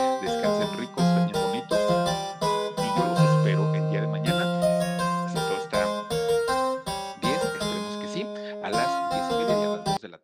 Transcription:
harpsichord
Already playing: C4 G4
0.26 A#3
0.44 G#3
0.61 G3
0.98 F3 G#4
1.34 G3 A#4
1.71 G#3 C5
1.89 F3
2.06 G3 D5
2.42 G#3 B4
2.77 G3 B4
2.96 F3
3.16 D#3 C5
4.26 F3 F5
4.62 D#5
4.80 C#5
4.99 C5
5.36 G3 A#4
5.74 G#3 C5
6.11 A#3 C#5
6.29 A#4
6.48 C4 C5
6.87 G3 C#5
7.23 G3 C5
7.41 A#4
7.61 G#3 G#4
8.73 C#4 F4
9.11 C4
9.30 A#3
9.48 G#3
9.86 G3 G4

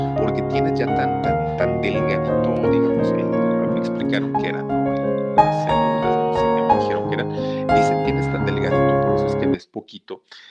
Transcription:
grand piano
Already playing: C#2 G#4 F5
0.16 G#2 F#4 D#5
0.53 C#3 G#4 F5
0.87 G#2 A#4 F#5
1.23 D#2 A#4 F5
1.58 A#2 F#4 D#5
1.93 D#3 F#4 C#5
2.27 A#2 D#4 C5
2.63 A#2 C#4 A#4
2.89 C#5
2.96 F3 D#4 C5
3.31 A#3 F4 C#5
3.67 F3
4.01 C#3
4.35 G#3 G#5
4.69 C#3 F5
4.86 C#5
5.03 G#3 C5
5.37 D#3 D#5 G#5
5.69 A#3 C#5 A#5
6.02 F#4 A#4 F#5
6.35 A#3 C#5 A#5
6.70 G#2 C5 G#5
7.04 D#3
7.37 C4
7.69 D#3 G#4 F5
8.05 C#2
8.40 G#2
8.71 C#3 F4 C#5
9.07 G#2
9.43 C#3

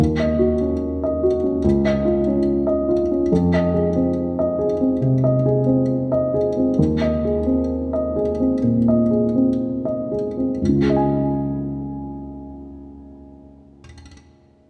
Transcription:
grand piano
0.00 D#2
0.20 D#5
0.39 F#4
0.61 C#4
1.03 D#5
1.23 F#4
1.44 C#4
1.64 C#2
1.85 D#5
2.05 F4
2.27 C#4
2.67 D#5
2.89 F4
3.11 C#4
3.32 F2
3.54 D#5
3.74 G#4
3.96 C4
4.39 D#5
4.59 G#4
4.81 C4
5.01 C3
5.24 D#5
5.46 G#4
5.66 C4
6.12 D#5
6.34 G#4
6.57 C4
6.79 D#2
7.01 D#5
7.25 G#4
7.46 C4
7.93 D#5
8.16 G#4
8.40 C4
8.63 A#2
8.88 D#5
9.11 G#4
9.35 C4
9.85 D#5
10.12 G#4
10.37 C4
10.61 C#2
10.69 C#3
10.76 F4
10.82 G#4
10.90 D#5
10.96 G#5

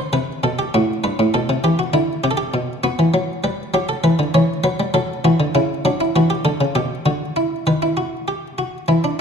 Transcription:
harpsichord
Already playing: C5
0.13 C3 B4
0.43 B2 A4
0.59 G4
0.74 A2 F#4
1.04 G2 B4
1.19 A2
1.34 B2 A4
1.49 C3
1.64 E3 G4
1.79 F#4
1.93 D3 E4
2.24 C3 G4
2.31 A4
2.37 G4
2.54 B2
2.83 B3 F#4
2.99 E3
3.14 F#3
3.44 G3 B4
3.74 F#3 G4
3.89 A4
4.04 E3 B4
4.19 D3
4.34 E3 C#5
4.64 F#3 B4
4.80 G3
4.94 F#3 A4
5.24 E3 F#4
5.40 D3
5.55 C#3 E4
5.85 F#3 D4
6.00 E4
6.16 E3 F#4
6.30 G4
6.45 D3 A4
6.61 C#3
6.75 B2 G4
7.06 D3 F#4
7.36 E4
7.67 D#3 B4
7.82 E4
7.97 F#4
8.28 G4
8.58 F#4
8.88 E3 E4
9.04 D4

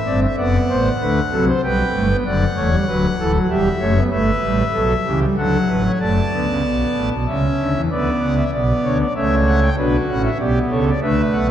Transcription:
pipe organ
Already playing: E5
0.06 G1 G2 C4 D5
0.22 E5
0.38 F#1 F#2 B3 D5 F#5
0.69 A1 A2 C5
1.01 D2 D3 A3 B4
1.31 C2 C3 F#3 A4
1.48 C5
1.63 B1 B2 G3 B4 G5
1.94 G1 G2 A3
2.10 B3
2.25 F#1 F#2 D3 D5 F#5
2.56 E1 E2 A3 C#5
2.71 G3
2.87 D1 D2 F#3 B4
3.19 D1 D2 E3 A4
3.34 F#3
3.49 E1 E2 G3 G4 E5
3.80 F#1 F#2 A3 C#5
3.96 B3
4.11 G1 G2 A3 B4 E5
4.43 A1 A2 G3
4.74 B1 B2 F#3 A4
5.05 C#2 C#3 E3 G4
5.22 G3
5.37 D2 D3 F#3 A4 F#5
5.69 A1 A2 B4
5.85 C#5
6.00 F#1 F#2 A3 D5 A5
6.32 D2 D3 B3
6.48 C#2 C#3
6.64 B1 B2
6.95 A1 A2
7.12 B1 B2
7.27 C#2 C#3 C#4 E5
7.59 D2 D3
7.75 E2 E3
7.91 D2 D3 B3 B4 D5
8.21 C#2 C#3 F#5
8.37 E5
8.53 B1 B2 B3 D5
8.84 D2 D3 C#5
9.00 D5
9.16 C#2 C#3 A3 C#5 E5
9.47 F#5
9.62 G5
9.77 B1 B2 D4 F#4 B4
10.09 A1 A2 C#4 F#5
10.24 E5
10.39 B1 B2 B3 G4 D5
10.71 C#2 C#3 A4 C#5
10.86 D5
11.01 D2 D3 A3 B4 E5
11.33 B1 B2 F#5

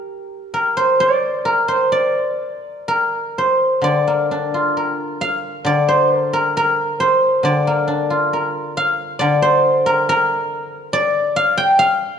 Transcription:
guzheng
Already playing: G4 A#4
0.54 A#4
0.77 C5
1.00 D5
1.45 A#4
1.68 C5
1.92 D5
2.88 A#4
3.38 C5
3.82 D3 D5
4.07 A#3
4.31 D4
4.54 F4
4.77 A#4
5.21 F5
5.65 D3 D5
5.88 C5
6.15 A#4
6.33 A#4
6.57 A#4
7.00 C5
7.43 D3 D5
7.67 A#3
7.88 D4
8.10 F4
8.33 A#4
8.77 F5
9.19 D3 D5
9.42 C5
9.86 A#4
10.09 A#4
10.93 D5
11.36 F5
11.58 G5
11.79 F5

